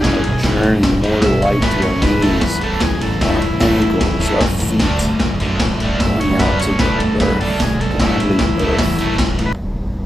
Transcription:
<<
  \new Staff \with { instrumentName = "Transistor combo organ" } { \time 4/4 \key a \major \tempo 4 = 151 gis'4 r2 e''8 cis''8 | b'8 cis''8 b'8 a'8 b'8 a'8 gis'8 a'8 | e'2. r4 | r2. e''8 cis''8 |
b'8 cis''8 b'8 a'8 b'8 a'8 gis'8 a'8 | e'2. \tuplet 3/2 { r4 b'8 } | }
  \new Staff \with { instrumentName = "Distorted electric guitar" } { \clef bass \time 4/4 \key a \major <e, b, e>8 <e, b,>8 <e, b, e>8 <e, b,>8 <e, b,>8 <e, b, e>8 <e, b,>8 <e, b,>8 | <a, e a>8 <a, e>8 <a, e>8 <a, e a>8 <a, e>8 <a, e a>8 <a, e>8 <a, e>8 | <a, e a>8 <a, e>8 <a, e a>8 <a, e>8 <a, e>8 <a, e a>8 <a, e>8 <a, e>8 | <d a d'>8 <d a>8 <d a>8 <d a d'>8 <d a>8 <d a d'>8 <d a>8 <d a>8 |
<d a d'>8 <d a>8 <d a d'>8 <d a>8 <d a>8 <d a d'>8 <d a>8 <d a>8 | <a, e a>8 <a, e>8 <a, e>8 <a, e a>8 <a, e>8 <a, e a>8 <a, e>8 <a, e>8 | }
  \new Staff \with { instrumentName = "Picked electric bass" } { \clef bass \time 4/4 \key a \major gis,,4 b,,4 gis,,4 gis,,4 | a,,4 cis,8 cis,8 e,4 cis,8 a,,8 | cis,4 e,4 cis,4 fis,,4 | d,4 fis,8 fis,8 a,4 fis,8 d,8 |
fis,4 a,4 fis,4 b,,4 | a,,4 cis,8 cis,8 e,4 cis,8 a,,8 | }
  \new DrumStaff \with { instrumentName = "Drums" } \drummode { \time 4/4 <bd cymr sn>8 cymr8 <bd cymr sn>8 cymr8 <bd cymr sn>8 cymr8 <bd cymr sn>8 cymr8 | <bd cymr sn>8 cymr8 <bd cymr sn>8 cymr8 <bd cymr sn>8 cymr8 <bd cymr sn>8 cymr8 | <bd cymr sn>8 cymr8 <bd cymr sn>8 cymr8 <bd cymr sn>8 cymr8 <bd cymr sn>8 cymr8 | <cymc bd sn>8 cymr8 <bd cymr sn>8 cymr8 <bd cymr sn>8 cymr8 <bd cymr sn>8 cymr8 |
<bd cymr sn>8 cymr8 <bd cymr sn>8 cymr8 <bd cymr sn>8 cymr8 <bd cymr sn>8 cymr8 | <bd cymr sn>8 cymr8 <bd cymr sn>8 cymr8 <bd cymr sn>8 cymr8 <bd cymr sn>8 cymr8 | }
>>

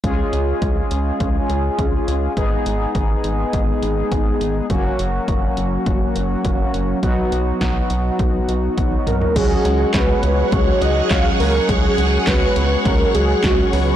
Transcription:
<<
  \new Staff \with { instrumentName = "String machine" } { \time 4/4 \key des \mixolydian \tempo 4 = 103 r1 | r1 | r1 | r1 |
<aes' des'' ges'' des'''>1~ | <aes' des'' ges'' des'''>1 | }
  \new Staff \with { instrumentName = "Analog synth lead" } { \time 4/4 \key des \mixolydian r1 | r1 | r1 | r2. r8 bes'8 |
aes'4 ces''4 des''8 ees''8 f''8 bes'8 | aes'4 ces''4 bes'8 aes'8 ges'8 ces''8 | }
  \new Staff \with { instrumentName = "Analog polysynth" } { \time 4/4 \key des \mixolydian <aes des' f' aes'>1 | <aes ces' ees' aes'>1 | <ges bes des' ges'>1 | <ges ces' ees' ges'>1 |
<ges aes des' ges'>1~ | <ges aes des' ges'>1 | }
  \new Staff \with { instrumentName = "Analog synth bass" } { \clef bass \time 4/4 \key des \mixolydian des,8 des,8 des,8 des,8 des,8 des,8 des,8 des,8 | aes,,8 aes,,8 aes,,8 aes,,8 aes,,8 aes,,8 aes,,8 aes,,8 | ges,,8 ges,,8 ges,,8 ges,,8 ges,,8 ges,,8 ges,,8 ges,,8 | ces,8 ces,8 ces,8 ces,8 ces,8 ces,8 ces,8 ces,8 |
des,8 des,8 des,8 des,8 des,8 des,8 des,8 des,8 | des,8 des,8 des,8 des,8 des,8 des,8 des,8 des,8 | }
  \new DrumStaff \with { instrumentName = "Drums" } \drummode { \time 4/4 <hh bd>8 hh8 <hh bd>8 hh8 <hh bd>8 hh8 <hh bd>8 hh8 | <hh bd>8 hh8 <hh bd>8 hh8 <hh bd>8 hh8 <hh bd>8 hh8 | <hh bd>8 hh8 <hh bd>8 hh8 <hh bd>8 hh8 <hh bd>8 hh8 | <hh bd>8 hh8 <hh bd sn>8 hh8 <hh bd>8 hh8 <hh bd tommh>8 <hh toml>16 tomfh16 |
<cymc hh bd>8 hh8 <hc hh bd sn>8 hh8 <hh bd>8 hh8 <hc hh bd sn>8 hho8 | <hh bd>8 hh8 <hc hh bd sn>8 hh8 <hh bd>8 hh8 <hc hh bd sn>8 hho8 | }
>>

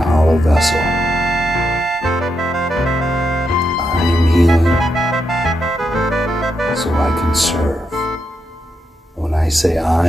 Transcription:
<<
  \new Staff \with { instrumentName = "Violin section" } { \time 4/4 \key a \minor \tempo 4 = 122 r1 | r2. c'''4 | b''8. r2. r16 | r1 |
c'''8 r2. r8 | }
  \new Staff \with { instrumentName = "Bandoneon" } { \time 4/4 \key a \minor << { r4 a''2. | \tuplet 3/2 { c''8 d''8 e''8 f''8 d''8 e''8 } f''4 r4 | r4 \tuplet 3/2 { gis''8 e''8 b''8 gis''8 e''8 a''8 gis''8 e''8 b'8 } | \tuplet 3/2 { c''8 d''8 a'8 e''8 d''8 c''8 } a'4 r4 |
a'8 r2. r8 | } \\ { r4 f''2. | \tuplet 3/2 { a'8 b'8 c''8 c''8 b'8 c''8 } c''4 r4 | r4 \tuplet 3/2 { e''8 c''8 gis''8 e''8 c''8 f''8 e''8 c''8 gis'8 } | \tuplet 3/2 { a'8 b'8 f'8 c''8 b'8 a'8 } e'4. r8 |
r1 | } >> }
  \new Staff \with { instrumentName = "Grand piano" } { \clef bass \time 4/4 \key a \minor <bes,, bes, d f bes f'>4. <f,, f, d f bes f'>4. <bes,, bes, d f bes f'>8 r8 | <f, c f a f'>4. <c, c f a f'>4. <f, c f a f'>8 r32 cis,32 d,32 dis,32 | <e, e gis b gis'>4. <b,, b, e gis b gis'>4. <e, e gis b gis'>8 r32 fis,,32 g,,32 gis,,32 | <a,, a, e a c' a'>4. <e,, e, e a c' a'>4. <e, e b d' gis'>8 r8 |
<a,, c' e' a'>8 r2. r8 | }
  \new Staff \with { instrumentName = "Upright bass" } { \clef bass \time 4/4 \key a \minor bes,,4~ bes,,16. r32 f,,4~ f,,16. r32 bes,,16. r8 r32 | f,4~ f,16. r32 c,4~ c,16. r32 f,16. r16 cis,32 d,32 dis,32 | e,4~ e,16. r32 b,,4~ b,,16. r32 e,16. r16 fis,,32 g,,32 gis,,32 | a,,4~ a,,16. r32 e,,4~ e,,16. r32 e,16. r8 r32 |
a,,8 r2. r8 | }
>>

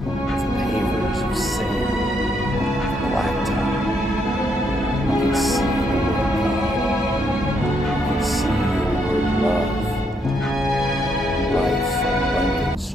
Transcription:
<<
  \new Staff \with { instrumentName = "Violin section" } { \time 6/8 \key cis \phrygian \tempo 4. = 47 r2. | r2. | r2. | r2. |
gis''4. fis''4. | }
  \new Staff \with { instrumentName = "Violin section" } { \time 6/8 \key cis \phrygian << { gis''4. b''4. | a''2. | gis''4. gis''4. | fis''4. fis''4~ fis''16 r16 |
r8 <e' b'>4. <e' b'>4 | } \\ { cis''4. b'4.~ | b'4. a'4. | gis'8 gis'8 cis''2 | a'4. a'4~ a'16 r16 |
r2. | } >> }
  \new Staff \with { instrumentName = "Harp" } { \time 6/8 \key cis \phrygian <cis b e' gis'>2. | <cis b e' a'>2. | <cis b e' gis'>2. | <d a d' fis'>2. |
cis8 b8 gis'8 b'8 e''4 | }
  \new Staff \with { instrumentName = "Viola section" } { \time 6/8 \key cis \phrygian << { fis'2. | e'2. | e'2. | fis'8 d'8 e'8 fis'4~ fis'16 r16 |
r4. b'4. | } \\ { cis'8 b8 fis8 gis8 a8 b8 | cis'4. a8 b8 b8 | cis'4. e'8 e'8 cis'8 | b4. a4~ a16 r16 |
r2. | } >> }
  \new Staff \with { instrumentName = "Felt piano" } { \time 6/8 \key cis \phrygian cis,8 b8 gis,8 e'8 b8 gis,8 | cis,8 b8 cis8 e'8 b8 cis8 | cis,8 b8 gis,8 e'8 b8 gis,8 | d,8 a8 a,8 d'8 a8 a,8 |
cis,4. <b e' gis'>4. | }
  \new Staff \with { instrumentName = "Cello section" } { \clef bass \time 6/8 \key cis \phrygian cis,2.~ | cis,2. | cis,2. | d,2~ d,8. r16 |
cis4. cis4. | }
>>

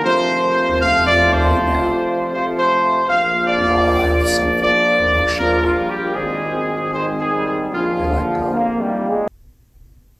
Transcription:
<<
  \new Staff \with { instrumentName = "Trumpet section" } { \time 4/4 \key bes \mixolydian \tempo 4 = 78 c''4 \tuplet 3/2 { f''8 d''8 c''8~ } c''4 \tuplet 3/2 { c''8 c''4 } | f''8 d''4 d''8 d''4 \tuplet 3/2 { bes'8 f'8 g'8 } | aes'4 \tuplet 3/2 { c''8 aes'8 aes'8 } f'4 r4 | }
  \new Staff \with { instrumentName = "French horn section" } { \time 4/4 \key bes \mixolydian << { <a f'>4 <a f'>2 <a f'>4 | <bes f'>2 <bes f'>4 <bes f'>4 | c'4 c'4 <bes d'>8 r8 c'8 bes8 | } \\ { r1 | r1 | r2 r8 d8 \tuplet 3/2 { f8 ees8 f8 } | } >> }
  \new Staff \with { instrumentName = "Trombone section" } { \clef bass \time 4/4 \key bes \mixolydian << { f4 f2 f4 | f2 f4 f8 g8 | aes4 aes8 g8 f8 f8 \tuplet 3/2 { bes8 g8 aes8 } | } \\ { c4 c2 c4 | bes,2 bes,4 bes,4 | ees4 ees4 bes,8 r4. | } >> }
  \new Staff \with { instrumentName = "Tuba" } { \clef bass \time 4/4 \key bes \mixolydian f,1 | bes,,1 | aes,,2 bes,,4. r8 | }
>>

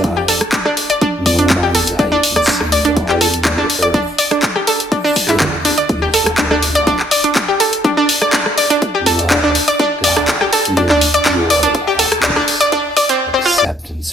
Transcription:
<<
  \new Staff \with { instrumentName = "Synth pluck" } { \time 4/4 \key c \major \tempo 4 = 123 r16 g'16 a'16 r16 d'16 d'16 r16 d''16 d'16 r16 d''16 d'16 r16 g'16 a'16 r16 | d'16 d'16 r16 d''16 d'16 r16 d''16 d'16 r16 g'16 a'16 r16 d'16 d'16 r16 d''16 | d'16 r16 d''16 d'16 r16 g'16 a'16 r16 d'16 d'16 r16 e'16 d16 r16 d'16 d''16 | r16 g'16 a'16 r16 d'16 d'16 r16 d''16 d'16 r16 d''16 d'16 r16 g'16 a'16 r16 |
d'16 d'16 r16 d''16 d'16 r16 d''16 d'16 r16 g'16 a'16 r16 d'16 d'16 r16 d''16 | d'16 r16 d''16 d'16 r16 g'16 a'16 r16 d'16 d'16 r16 d''16 d'16 r16 d''16 d'16 | r16 g'16 a'16 r16 d'16 d'16 r16 d''16 d'16 r16 d''16 c'16 r16 c'16 f'16 d''16 | }
  \new DrumStaff \with { instrumentName = "Drums" } \drummode { \time 4/4 <hh bd>8 hho16 <hh ss>16 <hc hh bd>16 ss16 hho16 hh16 <hh bd>8 <hho bd>16 hh16 <hc hh bd>8 hho16 hh16 | <hh bd>8 hho16 <hh ss>16 <hc hh bd>16 ss16 hho16 hh16 <hh bd>16 hc16 hho16 hh16 <hc hh bd>8 hho16 hh16 | <hh bd>8 hho16 <hh ss>16 <hc hh bd>16 ss16 hho16 hh16 <hh bd>8 <hho bd>16 <hc hh>16 <hc hh bd>8 hho16 hh16 | <hh bd>8 hho16 <hh ss>16 <hc hh bd>16 ss16 hho16 hh16 <hh bd>16 hc16 hho16 hh16 <hc hh bd>8 hho16 hh16 |
<hh bd>8 hho16 <hh ss>16 <hc hh bd>16 ss16 hho16 hh16 <hh bd>8 <hho bd>16 hh16 <hc hh bd>8 hho16 hh16 | <hh bd>8 hho16 <hh ss>16 <hc hh bd>16 ss16 hho16 hh16 <hh bd>16 hc16 hho16 hh16 <hc hh bd>8 hho16 hh16 | <hh bd>8 hho16 <hh ss>16 <hc hh bd>16 ss16 hho16 hh16 <hh bd>8 <hho bd>16 hh16 r4 | }
>>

